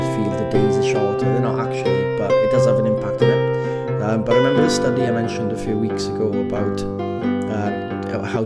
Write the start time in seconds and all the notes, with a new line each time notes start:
Already playing: C3 E3 A#3 C4 E4
0.32 C4
0.54 C3 G4
0.95 G4
1.21 C3
1.64 C4
1.85 C3 A#4
2.30 C5
2.53 C3
2.97 E4
3.20 C3 A#4
3.64 C4
3.87 C3
4.31 B4
4.55 G2 D3 B3 F4
5.00 F4
5.24 G2
5.66 G4
5.90 G2
6.33 B3
6.56 G2
6.99 F4
7.21 G2 B3
7.66 F4
7.90 G2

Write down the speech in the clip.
feel the days are shorter. They're not actually, but it does have an impact on it. Um, but remember the study I mentioned a few weeks ago about um, how